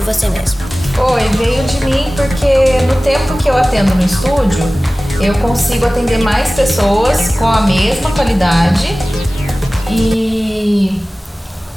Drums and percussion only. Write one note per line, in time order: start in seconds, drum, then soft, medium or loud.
0.11 snare medium
0.11 closed hi-hat soft
0.22 kick medium
0.22 open hi-hat medium
0.22 shaker medium
0.35 closed hi-hat soft
0.47 kick loud
0.47 closed hi-hat medium
0.47 shaker medium
0.60 snare soft
0.60 closed hi-hat soft
0.71 snare loud
0.71 open hi-hat loud
0.71 shaker medium
0.84 closed hi-hat soft
0.84 mid tom medium
0.95 kick loud
0.95 snare loud
0.95 clap loud
0.95 closed hi-hat medium
0.95 shaker medium
1.09 snare soft
1.09 snare medium
1.09 closed hi-hat medium
1.09 mid tom medium
1.20 snare medium
1.20 open hi-hat medium
1.20 shaker medium
1.26 snare medium
1.26 shaker medium
1.33 kick medium
1.33 snare loud
1.33 snare medium
1.33 closed hi-hat medium
1.33 shaker medium
1.39 snare medium
1.39 shaker medium
1.44 kick loud
1.44 closed hi-hat medium
1.44 crash loud
1.44 shaker medium
1.57 closed hi-hat soft
1.57 mid tom medium
1.69 snare soft
1.69 open hi-hat loud
1.69 cowbell medium
1.69 shaker medium
1.82 cross-stick medium
1.82 snare soft
1.82 mid tom medium
1.93 kick loud
1.93 snare loud
1.93 clap loud
1.93 closed hi-hat medium
1.93 shaker medium
2.06 snare soft
2.06 closed hi-hat soft
2.06 cowbell medium
2.17 open hi-hat medium
2.17 shaker medium
2.31 closed hi-hat soft
2.42 kick loud
2.42 closed hi-hat medium
2.42 cowbell medium
2.42 shaker medium
2.55 snare soft
2.55 closed hi-hat soft
2.66 open hi-hat loud
2.66 shaker medium
2.79 snare medium
2.79 closed hi-hat soft
2.79 cowbell medium
2.90 kick loud
2.90 snare loud
2.90 clap loud
2.90 closed hi-hat medium
2.90 shaker medium
3.04 snare medium
3.04 closed hi-hat medium
3.15 open hi-hat medium
3.15 cowbell medium
3.15 shaker medium
3.28 closed hi-hat medium
3.39 kick loud
3.39 closed hi-hat medium
3.39 shaker medium
3.53 closed hi-hat soft
3.53 mid tom loud
3.53 cowbell medium
3.64 kick medium
3.64 snare soft
3.64 open hi-hat loud
3.64 shaker medium
3.77 snare soft
3.77 closed hi-hat soft
3.77 mid tom medium
3.88 kick loud
3.88 snare loud
3.88 clap loud
3.88 closed hi-hat medium
3.88 open hi-hat medium
3.88 cowbell medium
4.01 snare medium
4.01 closed hi-hat soft
4.12 open hi-hat loud
4.12 shaker medium
4.26 snare medium
4.26 closed hi-hat soft
4.26 cowbell medium
4.37 kick loud
4.37 closed hi-hat medium
4.37 shaker medium
4.50 closed hi-hat soft
4.61 open hi-hat loud
4.61 cowbell medium
4.61 shaker medium
4.74 mid tom medium
4.86 kick loud
4.86 snare loud
4.86 clap loud
4.86 closed hi-hat medium
4.86 shaker medium
4.99 closed hi-hat medium
4.99 mid tom loud
4.99 cowbell medium
5.10 open hi-hat medium
5.10 shaker medium
5.23 cross-stick medium
5.23 closed hi-hat medium
5.23 closed hi-hat soft
5.34 kick loud
5.34 closed hi-hat medium
5.34 cowbell medium
5.34 shaker medium
5.48 closed hi-hat soft
5.48 mid tom loud
5.59 snare soft
5.59 open hi-hat loud
5.59 shaker medium
5.72 cross-stick medium
5.72 snare soft
5.72 mid tom medium
5.72 cowbell medium
5.83 kick loud
5.83 snare loud
5.83 clap loud
5.83 closed hi-hat medium
5.83 shaker medium
5.96 snare soft
5.96 closed hi-hat soft
6.08 open hi-hat loud
6.08 cowbell medium
6.08 shaker medium
6.21 closed hi-hat soft
6.32 kick loud
6.32 closed hi-hat medium
6.32 shaker medium
6.45 snare soft
6.45 closed hi-hat soft
6.45 cowbell medium
6.56 open hi-hat loud
6.56 shaker medium
6.70 snare medium
6.70 closed hi-hat soft
6.81 kick loud
6.81 snare loud
6.81 clap loud
6.81 closed hi-hat medium
6.81 cowbell medium
6.81 shaker medium
6.94 snare medium
6.94 closed hi-hat medium
7.05 open hi-hat loud
7.05 shaker medium
7.18 closed hi-hat medium
7.18 cowbell medium
7.29 kick loud
7.29 closed hi-hat medium
7.29 shaker medium
7.43 closed hi-hat soft
7.43 mid tom loud
7.54 kick medium
7.54 snare soft
7.54 open hi-hat loud
7.54 cowbell medium
7.54 shaker medium
7.67 snare soft
7.67 closed hi-hat soft
7.67 mid tom medium
7.78 kick loud
7.78 snare loud
7.78 clap loud
7.78 closed hi-hat medium
7.78 open hi-hat medium
7.92 snare medium
7.92 closed hi-hat soft
7.92 cowbell medium
8.03 open hi-hat medium
8.03 shaker medium
8.16 snare medium
8.27 kick loud
8.27 closed hi-hat medium
8.27 cowbell medium
8.27 shaker medium
8.40 closed hi-hat soft
8.51 open hi-hat loud
8.51 shaker medium
8.65 mid tom medium
8.65 cowbell medium
8.76 kick loud
8.76 snare loud
8.76 clap loud
8.76 closed hi-hat medium
8.76 shaker medium
8.89 closed hi-hat medium
8.89 mid tom medium
9.00 open hi-hat loud
9.00 cowbell medium
9.00 shaker medium
9.13 cross-stick medium
9.13 closed hi-hat soft
9.13 closed hi-hat medium
9.25 kick loud
9.25 closed hi-hat medium
9.25 cabasa medium
9.25 shaker medium
9.37 closed hi-hat soft
9.37 mid tom medium
9.37 cabasa soft
9.49 snare soft
9.49 open hi-hat loud
9.49 cowbell medium
9.49 cabasa medium
9.49 shaker medium
9.62 cross-stick medium
9.62 snare soft
9.62 mid tom medium
9.62 cabasa soft
9.73 kick loud
9.73 snare loud
9.73 clap loud
9.73 closed hi-hat medium
9.73 cabasa medium
9.73 shaker medium
9.86 snare soft
9.86 closed hi-hat soft
9.86 cowbell medium
9.86 cabasa soft
9.97 open hi-hat medium
9.97 cabasa loud
9.97 shaker medium
10.11 closed hi-hat soft
10.11 cabasa soft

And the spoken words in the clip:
você mesmo? Foi, veio de mim porque no tempo que eu atendo no estúdio, eu consigo atender mais pessoas com a mesma qualidade e